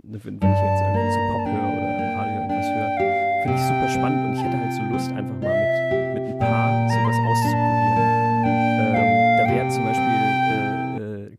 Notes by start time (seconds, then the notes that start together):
0.42 G2 A5
0.94 A#3 A#5
1.39 A5
1.46 D4 G5
1.99 A#3
2.49 D4 G5
2.97 G4 F5
3.45 C3 G5
3.94 C4
4.37 A5
4.42 F4 G5
4.93 C4
5.42 F4 E5
5.91 G4
6.40 A#2 G5
6.90 A#3 A#5
7.05 A#5 C6
7.24 A5 A#5
7.42 D4 A5
7.48 A#5
7.54 A5
7.96 A#3
8.44 D4 G5
8.94 A4 F5
9.45 C3 G5
9.97 C4
10.50 E4